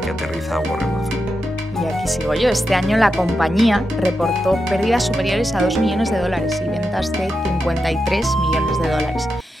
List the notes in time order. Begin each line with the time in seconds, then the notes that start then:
Already playing: F#3 F#4 A#4
0.03 D#2, high timbale, low timbale
0.18 D#3 D#4 C#5 D#5, high timbale, claves
0.34 D#3 D#4 D#5, high timbale
0.51 D#5
0.65 G3 G4 A#4 G5, high timbale, low timbale, claves
0.80 A#1 G3 G4 A#4, high timbale
1.11 G3 G4 A#4, high timbale, claves
1.27 G#1, low timbale
1.43 D#3 D#4 D#5, high timbale
1.58 high timbale, claves
1.74 F#3 F#4 G#4 G#5
1.90 F#5, high timbale, low timbale
2.05 F1 A3 A4 C5 D#5
2.20 C5, high timbale, claves
2.36 A3 A4 C5, high timbale
2.52 A#1, high timbale, low timbale
2.67 C#3 C#4 C#5, high timbale, claves
2.82 C#3 C#4 C#5, high timbale
2.98 D#5
3.13 E3 E4 G#4 E5, high timbale, low timbale, claves
3.29 D#2 G3 G4 A#4, high timbale
3.59 G3 G4 A#4, high timbale, claves
3.75 G#1, low timbale
3.90 D#3 D#4 D#5, high timbale
4.05 high timbale, claves
4.21 F#3 F#4 G#4 G#5
4.36 high timbale, low timbale
4.51 D#2 F#3 F#4 G#4 F#5
4.67 high timbale, claves
4.82 F#3 F#4 G#4, high timbale
4.98 A#1 D#5, high timbale, low timbale
5.13 C#3 C#4 C#5, high timbale, claves
5.28 C#3 C#4 C#5 E5, high timbale
5.59 E3 E4 G#4 F#5, high timbale, claves
5.75 D#2 G3 G4 A#4 G5, high timbale
5.91 low timbale
6.05 G3 G4 A#4, low timbale, claves
6.21 G#1
6.36 D#3 D#4 D#5, low timbale
6.52 high timbale, claves
6.67 G#3 G#4 G#5
6.83 high timbale, low timbale
6.98 D#2 D#3 D#4 D#5
7.14 G#3 G#4 F#5 G#5, high timbale, claves
7.29 D#4 D#5 G#5 D#6, high timbale
7.45 C#2, high timbale, low timbale
7.60 B3 B4 E5 B5, high timbale, claves
7.76 E3 E4 E5 F#5, high timbale
7.91 G#3 G#4 G#5
8.07 A#5, high timbale, low timbale, claves
8.22 C2 E3 E4 E5 C6, high timbale
8.53 G3 G4 G5, high timbale, claves
8.68 B1, low timbale
8.84 D#3 D#4 D#5 F#5, high timbale
9.00 high timbale, claves
9.15 A#3 A#4 A#5
9.30 high timbale, low timbale